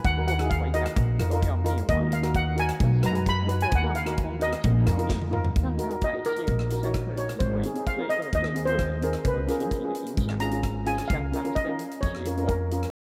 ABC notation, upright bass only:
X:1
M:4/4
L:1/8
Q:1/4=130
K:Ebm
V:1 name="Upright bass" clef=bass
E,,4 B,,, F,,3 | E,,4 =B,,, ^F,,3 | E,,4 B,,, F,,3 | E,, z3 B,,,4 |
A,,, z3 E,,4 | D,, z3 A,,,4 | D,, z3 F,,4 |]